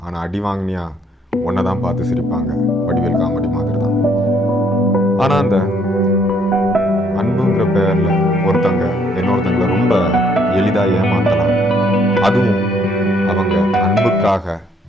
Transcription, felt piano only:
1.33 2.87 B4 medium
2.92 3.13 F#5 medium
3.14 4.00 E5 medium
4.04 4.90 D5 medium
4.94 6.48 B4 loud
6.52 6.73 F#5 medium
6.75 7.61 E5 loud
8.54 10.09 B4 medium
10.14 10.35 F#5 medium
10.36 11.22 E5 medium
11.26 12.12 D5 medium
12.17 13.70 B4 loud
13.74 13.95 F#5 medium
13.97 14.28 E5 loud

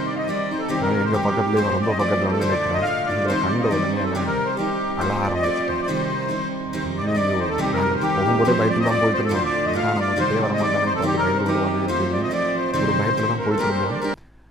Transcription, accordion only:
0.07 0.15 D5 medium
0.16 0.28 D#5 medium
0.16 0.18 F5 medium
0.28 0.52 D5 medium
0.52 0.61 C5 medium
0.59 0.69 A4 medium
0.70 0.82 G4 medium
0.82 1.04 A#4 medium
1.05 1.13 C5 medium
1.13 1.57 G4 medium
1.56 1.78 C5 loud
1.81 1.91 D5 medium
1.88 1.98 D#5 medium
1.98 2.23 D5 loud
2.21 2.31 C5 medium
2.32 2.41 A4 medium
2.40 2.53 C5 loud
2.51 2.75 D5 loud
2.74 2.85 D#5 medium
2.82 3.08 F5 loud
3.06 3.26 D5 medium
3.26 3.51 C5 loud
3.48 3.57 D5 medium
3.60 3.72 D#5 medium
3.60 3.62 F5 medium
3.70 3.93 D5 loud
3.94 4.05 C5 medium
4.05 4.14 A4 medium
4.15 4.26 G4 medium
4.27 4.49 A#4 medium
4.45 4.57 C5 medium
4.57 5.01 G4 medium
5.00 5.24 C5 loud
5.23 5.32 D5 medium
5.34 5.44 D#5 medium
5.42 5.67 D5 loud
5.68 5.81 C5 medium
5.82 6.48 C5 medium
5.82 5.87 D5 medium
6.74 6.84 C5 medium
6.98 7.06 D5 medium
7.06 7.16 D#5 medium
7.15 7.39 D5 loud
7.40 7.49 C5 medium
7.50 7.59 A4 medium
7.60 7.71 G4 medium
7.74 7.94 A#4 loud
7.96 8.03 C5 medium
8.03 8.46 G4 loud
8.47 8.69 C5 loud
8.70 8.79 D5 medium
8.80 8.88 D#5 medium
8.90 9.12 D5 loud
9.14 9.21 C5 loud
9.25 9.32 A4 loud
9.34 9.43 C5 loud
9.45 9.65 D5 loud
9.66 9.74 D#5 medium
9.77 9.99 F5 loud
10.00 10.18 D5 loud
10.20 10.42 C5 loud
10.42 10.50 D5 medium
10.54 10.61 D#5 medium
10.62 10.84 D5 loud
10.86 10.93 C5 medium
10.95 11.03 A4 loud
11.06 11.16 G4 loud
11.18 11.37 A#4 loud
11.37 11.41 C5 medium
11.47 11.86 G4 medium
11.88 12.11 C5 loud
12.13 12.21 D5 medium
12.23 12.31 D#5 medium
12.33 12.56 D5 loud
12.55 12.71 C5 medium
12.72 13.35 C5 loud
13.39 13.49 A#4 medium
13.49 13.59 A4 medium
13.58 13.69 A#4 medium
13.71 13.91 C5 medium
13.91 14.01 D5 medium
14.01 14.12 A#4 medium

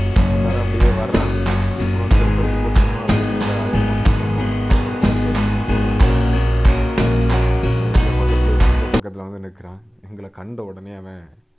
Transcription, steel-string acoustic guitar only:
0.00 0.17 F#3 soft
0.00 0.16 A#3 soft
0.00 0.16 C#4 medium
0.00 0.16 F#4 medium
0.17 0.49 F#2 medium
0.17 0.49 C#3 medium
0.17 0.49 F#3 medium
0.17 0.49 A#3 medium
0.17 0.48 C#4 medium
0.17 0.48 F#4 medium
0.49 0.79 F#3 soft
0.49 0.80 A#3 soft
0.49 0.81 C#4 medium
0.49 0.81 F#4 medium
0.81 1.13 F#3 medium
0.81 1.12 A#3 medium
0.81 1.12 C#4 medium
0.81 1.12 F#4 medium
1.13 1.46 F#2 medium
1.13 1.46 C#3 medium
1.13 1.44 F#3 medium
1.13 1.46 A#3 medium
1.13 1.46 C#4 medium
1.13 1.46 F#4 medium
1.46 1.78 F#3 medium
1.46 1.79 A#3 medium
1.46 1.78 C#4 medium
1.46 1.77 F#4 medium
1.78 2.11 F#3 soft
1.78 2.11 A#3 soft
1.78 2.11 C#4 medium
1.78 2.11 F#4 medium
2.11 2.43 G#2 medium
2.11 2.43 D#3 medium
2.11 2.44 G#3 medium
2.11 2.43 B3 medium
2.11 2.42 D#4 medium
2.11 2.42 G#4 loud
2.43 2.73 G#3 soft
2.43 2.74 B3 medium
2.43 2.75 D#4 medium
2.43 2.76 G#4 medium
2.75 3.07 G#3 medium
2.75 3.07 B3 medium
2.75 3.07 D#4 medium
2.75 3.07 G#4 medium
3.08 3.41 G#2 medium
3.08 3.41 D#3 medium
3.08 3.39 G#3 medium
3.08 3.40 B3 medium
3.08 3.41 D#4 medium
3.08 3.41 G#4 medium
3.40 3.73 G#3 medium
3.40 3.73 B3 medium
3.40 3.73 D#4 medium
3.40 3.72 G#4 medium
3.73 4.04 G#3 soft
3.73 4.05 B3 soft
3.73 4.05 D#4 medium
3.73 4.05 G#4 medium
4.05 4.38 G#2 medium
4.05 4.38 D#3 medium
4.05 4.38 G#3 medium
4.05 4.38 B3 medium
4.05 4.37 D#4 loud
4.05 4.36 G#4 medium
4.38 4.68 G#3 medium
4.38 4.69 B3 soft
4.38 4.70 D#4 medium
4.38 4.70 G#4 medium
4.70 5.01 G#3 medium
4.70 5.01 B3 medium
4.70 5.01 D#4 medium
4.70 5.00 G#4 medium
5.01 5.35 G#2 medium
5.01 5.35 D#3 medium
5.01 5.34 G#3 medium
5.01 5.34 B3 medium
5.01 5.35 D#4 medium
5.01 5.35 G#4 medium
5.35 5.68 G#3 medium
5.35 5.68 B3 medium
5.35 5.68 D#4 medium
5.35 5.67 G#4 medium
5.68 6.01 G#3 soft
5.68 6.01 B3 medium
5.68 6.01 D#4 medium
5.68 6.01 G#4 medium
6.01 6.33 A#3 medium
6.01 6.34 C#4 medium
6.01 6.34 F#4 loud
6.01 6.32 A#4 loud
6.34 6.66 C#4 soft
6.34 6.67 F#4 medium
6.34 6.66 A#4 medium
6.67 6.98 A#3 medium
6.67 6.98 C#4 medium
6.67 6.98 F#4 medium
6.67 6.97 A#4 medium
6.98 7.30 A#3 medium
6.98 7.30 C#4 medium
6.98 7.31 F#4 medium
6.98 7.31 A#4 medium
7.31 7.63 A#3 medium
7.31 7.64 C#4 medium
7.31 7.63 F#4 medium
7.31 7.62 A#4 medium
7.63 7.96 C#4 soft
7.63 7.96 F#4 medium
7.63 7.96 A#4 medium
7.96 8.29 B2 medium
7.96 8.29 B3 medium
7.96 8.29 D#4 loud
7.96 8.29 F#4 medium
7.96 8.27 B4 loud
8.29 8.61 D#4 soft
8.29 8.61 F#4 medium
8.29 8.61 B4 medium
8.61 8.93 B3 medium
8.61 8.93 D#4 medium
8.61 8.93 F#4 medium
8.61 8.93 B4 medium
8.94 9.00 B2 medium
8.94 9.00 B3 medium
8.94 9.00 D#4 medium
8.94 9.00 F#4 medium
8.94 9.00 B4 medium

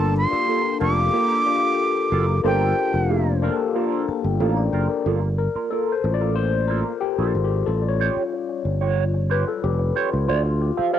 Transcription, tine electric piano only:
0.00 0.13 A#3 medium
0.00 0.13 D4 medium
0.00 0.14 F4 medium
0.00 0.14 G4 medium
0.00 0.14 A4 loud
0.30 0.62 A#3 medium
0.30 0.62 D4 medium
0.30 0.62 F4 medium
0.30 0.63 G4 medium
0.30 0.63 A4 medium
0.80 1.21 A#3 medium
0.80 1.21 D4 medium
0.80 1.21 F4 medium
0.80 1.22 G4 medium
0.80 1.22 A4 medium
1.46 2.06 A#3 medium
1.46 2.07 D4 medium
1.46 2.07 F4 medium
1.46 2.07 G4 medium
1.46 2.08 A4 medium
2.43 3.04 A#3 medium
2.43 3.05 D4 medium
2.43 3.05 F4 medium
2.43 3.05 G4 medium
2.43 3.05 C5 loud
3.42 4.23 A#3 medium
3.42 4.23 D4 medium
3.42 4.23 F4 medium
3.42 4.24 G4 medium
3.42 4.09 A4 loud
4.57 4.72 G5 soft
4.57 4.73 A#5 medium
4.73 4.89 G5 medium
4.89 5.21 A#4 soft
4.89 5.21 D5 medium
5.38 5.72 A#4 medium
5.70 5.93 A4 medium
5.92 6.15 C5 medium
6.04 6.98 A#3 soft
6.04 6.98 F4 medium
6.04 6.98 A4 medium
6.14 6.37 D5 medium
6.36 6.50 C5 loud
6.68 6.99 A#4 medium
7.01 7.24 G4 medium
7.22 7.32 F4 medium
7.44 7.67 G4 medium
7.66 8.11 G3 soft
7.66 8.11 C#4 soft
7.66 8.11 F4 medium
7.66 7.82 A4 medium
7.82 7.89 D5 medium
7.88 8.50 C#5 medium
9.31 9.46 B4 medium
9.48 9.55 A4 medium
9.63 10.09 G4 medium
10.13 10.27 F4 medium
10.28 10.62 F4 medium
10.61 10.76 G4 medium
10.77 10.94 A4 medium
10.93 10.99 A#4 medium

